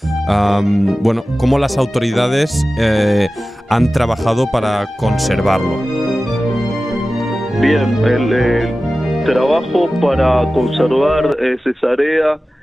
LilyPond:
<<
  \new Staff \with { instrumentName = "Violin section" } { \time 3/4 \key ees \major \tempo 4 = 143 g''4 ees''8 f''8 ees''8. d''16 | c''8 d''8 ees''4 f''8 ees''8 | bes''4 g''8 aes''8 g''8. f''16 | ees''8 f''8 g''4 aes''8 g''8 |
g''4 c'''4 ees'''4 | d'''8 c'''4. bes''4 | aes''4 ees''8 f''8 g''8 f''8 | f''4 ees''4. r8 |
bes'8 bes'8 bes'8 bes'8 bes'8 bes'8 | }
  \new Staff \with { instrumentName = "Flute" } { \time 3/4 \key ees \major r2. | r2. | r2. | r2. |
r2. | r2. | r2. | r2. |
g''4 ees''8 f''8 ees''8. d''16 | }
  \new Staff \with { instrumentName = "Violin section" } { \time 3/4 \key ees \major r4 <g' bes'>4 <g' bes'>4 | r4 <g' c''>4 <g' c''>4 | r4 <f' bes'>4 <f' bes'>4 | r4 <g' bes'>4 <g' bes'>4 |
<ees' c''>8 <g' ees''>8 <ees' c''>8 <g' ees''>8 <ees' c''>8 <g' ees''>8 | <bes' d''>8 <g' bes'>8 <bes' d''>8 <g' bes'>8 <bes' d''>8 <g' bes'>8 | <f' c''>8 <aes' f''>8 <a' ees''>8 <fis' c''>8 <d' bes'>8 <f' d''>8 | bes'8 <g' ees''>8 bes'8 <g' ees''>8 bes'8 <g' ees''>8 |
ees'8 ees'8 ees'8 ees'8 ees'8 ees'8 | }
  \new Staff \with { instrumentName = "Viola section" } { \time 3/4 \key ees \major r4 <g ees'>4 <g ees'>4 | r4 <g ees'>4 <g ees'>4 | r4 <bes f'>4 <bes f'>4 | r4 <bes ees'>4 <bes ees'>4 |
<ees ees'>8 <g c'>8 <ees ees'>8 <g c'>8 <ees ees'>8 <g c'>8 | <bes d'>8 <g bes>8 <bes d'>8 <g bes>8 <bes d'>8 <g bes>8 | <aes f'>8 <c' aes'>8 <a ees'>8 c'8 <f d'>8 <bes f'>8 | <g ees'>8 <bes g'>8 <g ees'>8 <bes g'>8 <g ees'>8 <bes g'>8 |
g8 g8 g8 g8 g8 g8 | }
  \new Staff \with { instrumentName = "Cello section" } { \clef bass \time 3/4 \key ees \major ees4 r2 | c4 r2 | d4 r2 | ees4 r2 |
c2. | bes,2. | aes,4 a,4 bes,4 | ees4 g4 ees8 f8 |
ees4 ees4 ees4 | }
  \new Staff \with { instrumentName = "Double bass section" } { \clef bass \time 3/4 \key ees \major ees,4 r2 | c,4 r2 | d,4 r2 | ees,4 r2 |
c,4 r2 | bes,,4 r2 | aes,,4 a,,4 bes,,4 | ees,4 r2 |
ees,4 r2 | }
>>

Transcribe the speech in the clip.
bueno, cómo las autoridades eh, han trabajado para conservarlo. Bien, el, trabajo para conservar eh, Cesarea